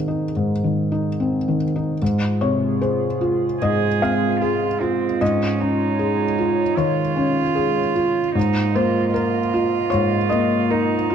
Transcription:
0.00 0.31 G#2 soft
0.00 0.64 D#3 soft
0.00 1.20 C4 soft
0.00 0.08 D#4 soft
0.00 1.56 G#4 soft
0.00 2.04 A#4 soft
0.08 0.52 D#4 soft
0.36 1.98 G#2 soft
0.64 1.08 D#3 soft
0.92 1.36 D#4 soft
1.20 1.64 C4 soft
1.48 1.91 D#3 soft
1.76 2.02 D#4 soft
2.02 3.58 G#2 soft
2.02 8.32 G#3 soft
2.02 8.33 F4 soft
2.02 5.18 G#4 soft
2.41 3.06 C3 soft
2.41 2.79 C#5 soft
2.81 3.46 G#4 soft
2.81 3.58 C5 soft
3.21 3.86 F4 soft
3.62 5.17 G#2 soft
3.62 4.38 G#4 soft
3.62 3.99 D#5 medium
4.02 4.66 C4 soft
4.02 5.17 F5 soft
4.41 4.82 F4 soft
4.41 5.05 G#4 soft
4.81 5.22 C4 soft
4.81 5.21 F4 soft
5.21 6.74 G#2 soft
5.21 5.62 C#4 soft
5.21 8.36 C#5 soft
5.21 6.74 D#5 medium
5.61 6.23 C#4 soft
5.61 6.78 D#4 soft
5.99 6.62 G#4 soft
6.38 7.01 F4 soft
6.77 7.40 D#3 soft
6.77 8.35 F4 soft
6.77 7.92 C#5 soft
7.16 7.80 C#4 soft
7.55 8.20 G#4 soft
7.95 8.36 F4 soft
8.35 9.88 G#2 soft
8.35 11.14 A#3 soft
8.35 8.77 D#4 soft
8.35 11.14 F4 soft
8.35 11.14 D#5 soft
8.75 9.38 A#3 soft
8.75 9.14 F4 soft
8.75 9.12 C5 medium
9.14 10.72 F4 medium
9.14 9.88 A#4 soft
9.54 10.16 F4 soft
9.90 11.14 G#2 soft
9.90 10.28 C#5 medium
10.29 10.95 A#3 soft
10.29 11.14 D#5 soft
10.71 11.14 D#4 soft
10.71 11.14 A#4 soft
11.10 11.14 F4 soft

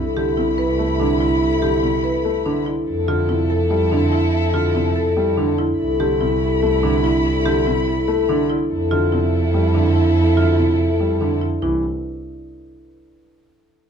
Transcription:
0.00 2.75 C2 medium
0.00 2.62 E4 medium
0.00 0.57 A4 medium
0.00 1.19 D5 medium
0.00 3.64 E5 medium
0.00 2.62 B5 medium
0.17 0.44 D3 medium
0.17 0.44 G4 medium
0.37 0.64 C3 medium
0.37 0.64 E4 medium
0.37 0.98 C5 medium
0.58 1.40 A4 medium
0.58 0.85 B4 medium
0.79 1.06 A3 medium
0.99 1.27 D3 medium
0.99 1.27 D4 medium
0.99 1.82 C5 medium
1.20 1.48 E4 medium
1.20 2.65 D5 medium
1.41 2.02 A4 medium
1.62 1.89 D3 medium
1.62 1.89 G4 medium
1.83 2.10 C3 medium
1.83 2.10 E4 medium
1.83 2.44 C5 medium
2.04 2.86 A4 medium
2.04 2.31 B4 medium
2.25 2.52 A3 medium
2.45 2.73 D3 medium
2.45 2.73 D4 medium
2.45 5.80 C5 medium
2.66 2.93 E4 medium
2.66 2.89 D5 medium
2.87 5.67 F2 medium
2.87 5.54 E4 medium
2.87 3.48 A4 medium
2.87 5.54 A4 medium
3.08 3.35 D3 medium
3.08 3.35 F4 medium
3.28 3.56 C3 medium
3.28 3.56 E4 medium
3.28 3.90 D5 medium
3.49 4.32 A4 medium
3.49 3.77 A4 medium
3.71 3.98 G3 medium
3.92 4.19 D3 medium
3.92 4.19 D4 medium
4.12 4.39 E4 medium
4.12 5.57 E5 medium
4.33 4.95 A4 medium
4.54 4.81 D3 medium
4.54 4.81 F4 medium
4.75 5.02 C3 medium
4.75 5.02 E4 medium
4.75 5.37 D5 medium
4.96 5.23 A4 medium
4.96 5.78 A4 medium
5.17 5.44 G3 medium
5.37 5.64 D3 medium
5.37 5.64 D4 medium
5.37 7.03 D5 medium
5.58 5.85 E4 medium
5.58 9.48 E5 medium
5.79 8.58 C2 medium
5.79 8.46 E4 medium
5.79 6.40 A4 medium
5.79 8.46 B5 medium
6.00 6.27 D3 medium
6.00 6.27 G4 medium
6.21 6.48 C3 medium
6.21 6.48 E4 medium
6.21 6.82 C5 medium
6.42 7.24 A4 medium
6.63 6.89 A3 medium
6.83 7.10 D3 medium
6.83 7.10 D4 medium
6.83 7.65 C5 medium
7.04 7.31 E4 medium
7.04 8.48 D5 medium
7.25 7.86 A4 medium
7.46 7.73 D3 medium
7.46 7.73 G4 medium
7.66 7.94 C3 medium
7.66 7.93 E4 medium
7.66 8.28 C5 medium
7.87 8.69 A4 medium
8.08 8.35 A3 medium
8.29 8.56 D3 medium
8.29 8.56 D4 medium
8.50 8.77 E4 medium
8.50 8.72 D5 medium
8.70 11.50 F2 medium
8.70 11.37 E4 medium
8.70 11.38 E4 medium
8.70 9.32 A4 medium
8.70 11.38 A4 medium
8.91 9.19 D3 medium
8.91 9.18 F4 medium
9.12 9.39 C3 medium
9.12 9.39 E4 medium
9.12 9.74 D5 medium
9.33 10.15 A4 medium
9.54 9.81 G3 medium
9.75 10.02 D3 medium
9.75 10.02 D4 medium
9.75 10.57 D5 medium
9.95 10.23 E4 medium
9.95 11.40 E5 medium
10.16 10.78 A4 medium
10.37 10.64 D3 medium
10.37 10.64 F4 medium
10.58 10.85 C3 medium
10.58 10.85 E4 medium
10.58 11.19 D5 medium
10.79 11.64 A4 medium
11.00 11.27 G3 medium
11.21 11.48 D3 medium
11.21 11.48 D4 medium
11.21 13.10 D5 medium
11.41 11.61 E4 medium
11.41 13.10 E5 medium
11.62 11.82 C2 medium
11.62 11.82 E3 medium
11.62 11.82 E4 medium
11.62 11.82 B4 medium

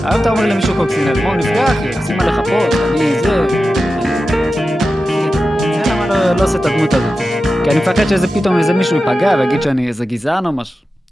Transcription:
0.00 8.46 G#3 medium
0.00 8.46 A#3 medium
0.11 0.30 G#1 loud
0.11 2.19 C3 medium
0.11 0.37 A#4 loud
0.11 2.19 G5 medium
0.11 kick loud
0.11 closed hi-hat medium
0.11 muted conga medium
0.36 0.56 G#2 medium
0.36 closed hi-hat medium
0.36 muted conga medium
0.41 0.68 F4 medium
0.50 closed hi-hat soft
0.62 0.83 G#1 medium
0.62 kick medium
0.62 snare loud
0.62 clap medium
0.62 closed hi-hat medium
0.62 high conga medium
0.66 1.22 G4 medium
0.89 1.09 G#2 medium
0.89 open hi-hat medium
1.02 closed hi-hat soft
1.02 low conga medium
1.15 1.35 G#2 medium
1.15 kick loud
1.15 closed hi-hat medium
1.15 muted conga medium
1.20 1.96 G#4 medium
1.41 1.62 G#2 medium
1.41 closed hi-hat medium
1.41 muted conga soft
1.41 low conga medium
1.55 snare soft
1.55 closed hi-hat soft
1.66 1.78 G#1 medium
1.66 kick loud
1.66 snare medium
1.66 clap medium
1.66 closed hi-hat medium
1.70 high conga medium
1.84 1.92 G#2 medium
1.92 2.05 G#1 medium
1.92 closed hi-hat medium
2.06 2.18 G#2 medium
2.06 closed hi-hat soft
2.06 high conga medium
2.19 2.39 A#1 loud
2.19 4.27 C#3 medium
2.19 4.28 F4 medium
2.19 kick loud
2.19 closed hi-hat medium
2.19 muted conga medium
2.23 2.48 G#4 loud
2.45 2.66 A#2 medium
2.45 2.99 A#4 loud
2.45 closed hi-hat medium
2.45 muted conga medium
2.60 closed hi-hat soft
2.71 2.92 A#1 medium
2.71 kick loud
2.71 snare medium
2.71 clap medium
2.71 closed hi-hat medium
2.71 high conga medium
2.85 closed hi-hat soft
2.97 3.18 A#2 medium
2.97 3.28 A#4 medium
2.97 open hi-hat medium
3.11 closed hi-hat soft
3.23 3.43 A#1 medium
3.23 3.80 G4 medium
3.23 kick loud
3.23 closed hi-hat medium
3.23 muted conga medium
3.49 3.71 A#2 medium
3.49 closed hi-hat medium
3.49 low conga medium
3.63 closed hi-hat soft
3.74 3.96 F2 medium
3.74 kick medium
3.74 snare medium
3.74 clap medium
3.74 closed hi-hat medium
3.74 high conga medium
3.79 4.18 F4 medium
3.90 closed hi-hat soft
4.01 4.23 D2 medium
4.01 open hi-hat medium
4.15 closed hi-hat soft
4.15 high conga medium
4.28 4.48 D#2 loud
4.28 6.11 C#3 medium
4.28 6.11 D#4 medium
4.28 kick loud
4.28 closed hi-hat medium
4.28 muted conga medium
4.33 4.61 A#4 loud
4.43 closed hi-hat soft
4.53 4.75 D#3 medium
4.53 closed hi-hat medium
4.53 muted conga medium
4.59 4.86 F4 medium
4.67 closed hi-hat soft
4.80 5.01 D#2 loud
4.80 kick medium
4.80 snare loud
4.80 clap medium
4.80 closed hi-hat medium
4.80 high conga medium
4.85 5.39 G4 loud
5.06 5.27 D#3 medium
5.06 open hi-hat medium
5.20 closed hi-hat soft
5.32 5.53 D#2 loud
5.32 kick medium
5.32 closed hi-hat medium
5.32 muted conga medium
5.37 5.92 G#4 medium
5.59 5.80 D#3 medium
5.59 closed hi-hat medium
5.59 low conga medium
5.73 closed hi-hat soft
5.84 6.05 A#2 medium
5.84 kick loud
5.84 snare loud
5.84 clap medium
5.84 closed hi-hat medium
5.84 high conga medium
5.90 6.40 F4 medium
6.00 closed hi-hat soft
6.11 6.51 A#1 medium
6.11 8.47 C#3 medium
6.11 8.47 F4 medium
6.11 open hi-hat medium
6.25 closed hi-hat soft
6.25 high conga medium
6.38 6.69 G4 medium
6.38 kick loud
6.38 closed hi-hat medium
6.38 muted conga medium
6.63 6.85 A#2 loud
6.63 closed hi-hat medium
6.63 muted conga medium
6.68 7.21 G#4 medium
6.78 closed hi-hat soft
6.91 7.11 A#1 medium
6.91 kick medium
6.91 snare loud
6.91 clap medium
6.91 closed hi-hat medium
6.91 high conga medium
7.17 7.38 A#2 loud
7.17 8.24 A#4 medium
7.17 open hi-hat medium
7.31 closed hi-hat soft
7.44 7.63 A#1 loud
7.44 kick medium
7.44 closed hi-hat medium
7.44 muted conga medium
7.70 7.90 A#2 medium
7.70 closed hi-hat medium
7.70 muted conga soft
7.70 low conga medium
7.85 closed hi-hat soft
7.96 8.26 C#2 medium
7.96 kick medium
7.96 snare medium
7.96 clap medium
7.96 closed hi-hat medium
7.96 high conga medium
8.12 closed hi-hat soft
8.22 8.43 G1 medium
8.22 open hi-hat medium
8.36 closed hi-hat soft
8.36 high conga medium
8.49 9.65 C3 medium
8.49 9.65 G#3 medium
8.49 9.65 A#3 medium
8.49 8.78 G#4 medium
8.49 9.65 G5 medium
8.76 9.05 A#4 medium
9.04 9.59 G#4 loud
9.54 9.65 A#4 medium
9.54 high tom soft

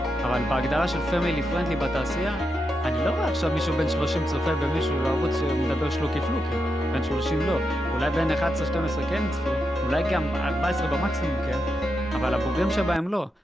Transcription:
0.00 2.37 A#1 medium
0.00 0.34 G#3 loud
0.00 11.80 A#3 medium
0.00 0.19 C#4 loud
0.00 12.96 D#4 medium
0.00 0.78 F4 medium
0.00 12.96 G#4 medium
0.00 0.05 A#4 loud
0.00 2.40 C5 medium
0.05 0.13 A#4 loud
0.05 0.93 G#5 loud
0.19 0.33 C#4 loud
0.34 0.47 G#3 loud
0.49 0.57 G#3 medium
0.63 0.77 C#4 medium
0.78 0.86 F4 medium
0.93 1.01 A#4 loud
1.07 1.21 C#4 loud
1.22 1.35 G#3 loud
1.37 1.45 G#3 medium
1.51 1.65 C#4 loud
1.66 1.74 F4 medium
1.80 1.89 A#4 loud
1.95 2.09 C#4 loud
2.10 2.23 G#3 loud
2.25 2.33 G#3 medium
2.39 7.08 D#2 medium
2.39 2.54 D#4 medium
2.39 2.81 F5 loud
2.54 2.63 F#4 medium
2.69 2.78 C#5 loud
2.84 2.98 D#4 loud
2.84 3.30 D#5 loud
2.98 3.11 A#3 loud
3.13 3.22 A#3 medium
3.27 3.42 D#4 loud
3.27 3.59 C#5 loud
3.42 3.51 F#4 medium
3.42 7.10 C#5 medium
3.57 3.89 C5 loud
3.57 3.66 C#5 loud
3.72 3.86 D#4 loud
3.86 4.00 A#3 medium
3.86 4.18 C#5 loud
4.01 4.10 A#3 medium
4.16 4.30 D#4 loud
4.16 4.77 A#4 loud
4.31 4.39 F#4 medium
4.46 4.54 C#5 loud
4.61 4.75 D#4 medium
4.75 4.89 A#3 loud
4.75 5.64 F#4 medium
4.90 4.98 A#3 medium
5.05 5.19 D#4 loud
5.20 5.28 F#4 medium
5.34 5.42 C#5 medium
5.49 5.63 D#4 loud
5.64 5.77 A#3 loud
5.79 5.87 A#3 medium
5.93 6.07 D#4 loud
6.08 6.16 F#4 medium
6.23 6.36 C#5 loud
6.38 6.51 F#4 medium
6.52 6.60 A#3 loud
6.66 6.80 F#4 medium
6.81 6.95 D#4 medium
6.96 7.04 C#4 medium
7.10 11.78 C#2 medium
7.10 7.51 G#4 medium
7.10 7.19 C5 medium
7.26 7.39 C#4 loud
7.40 7.54 G#3 medium
7.54 7.63 G#3 medium
7.54 8.00 A#4 loud
7.70 7.84 C#4 loud
7.85 7.93 F4 medium
7.99 8.30 C5 loud
7.99 8.07 C5 loud
8.14 8.27 C#4 loud
8.28 8.42 G#3 loud
8.28 8.60 C#5 loud
8.44 8.52 G#3 medium
8.58 8.72 C#4 medium
8.58 8.87 C5 loud
8.73 8.81 F4 medium
8.88 8.96 C5 loud
9.02 9.16 C#4 loud
9.17 9.30 G#3 loud
9.31 9.40 G#3 medium
9.45 9.60 C#4 loud
9.45 9.91 C#5 medium
9.61 9.69 F4 medium
9.76 9.84 C5 loud
9.90 10.04 C#4 loud
9.90 10.33 D#5 medium
10.05 10.18 G#3 loud
10.20 10.28 G#3 medium
10.33 10.48 C#4 loud
10.33 10.65 F5 loud
10.49 10.57 F4 medium
10.64 10.72 C5 loud
10.64 10.95 F#5 loud
10.78 10.92 C#4 loud
10.93 11.07 G#3 loud
10.93 11.22 F5 loud
11.08 11.16 G#3 medium
11.23 11.37 C#4 loud
11.38 11.46 F4 medium
11.53 11.61 C5 loud
11.67 11.81 C#4 loud
11.81 12.96 C2 medium
11.81 11.95 G#3 medium
11.81 12.96 A#3 medium
11.81 12.28 C5 loud
11.97 12.05 G#3 medium
12.11 12.25 D#4 loud
12.26 12.34 F#4 medium
12.26 12.73 C#5 loud
12.40 12.48 C5 loud
12.55 12.69 D#4 loud
12.69 12.83 G#3 loud
12.69 12.96 D#5 loud
12.85 12.93 G#3 medium

